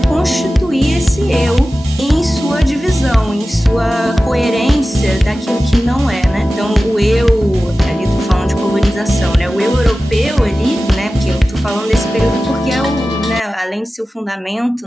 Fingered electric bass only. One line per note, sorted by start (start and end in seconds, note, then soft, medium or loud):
0.04 0.13 D2 medium
0.17 0.26 D2 medium
0.81 1.00 C2 medium
1.07 1.47 D2 medium
1.47 1.55 F2 medium
1.72 1.81 D2 medium
1.84 1.94 D2 medium
2.10 2.20 D2 medium
2.24 2.33 D2 loud
2.88 3.06 C2 medium
3.14 3.24 A1 medium
3.53 3.86 A1 medium
4.18 4.27 D2 medium
4.31 4.39 D2 medium
4.95 5.13 C2 medium
5.21 5.30 D2 medium
5.60 5.69 D2 medium
5.86 5.94 D2 medium
5.98 6.08 D2 medium
6.24 6.33 D2 medium
6.38 6.46 D2 loud
7.02 7.20 C2 medium
7.41 7.50 D2 medium
7.53 7.63 A1 medium
7.67 7.76 A1 medium
7.79 7.89 D2 medium
8.05 8.15 A1 medium
8.31 8.41 D2 medium
8.45 8.53 D2 loud
9.09 9.27 C2 medium
9.35 9.44 D2 medium
9.74 9.82 D2 medium
10.00 10.08 D2 loud
10.12 10.22 D2 medium
10.38 10.48 D2 medium
10.52 10.60 D2 loud
11.15 11.34 C2 medium
11.55 11.64 D2 medium
12.19 12.28 A1 medium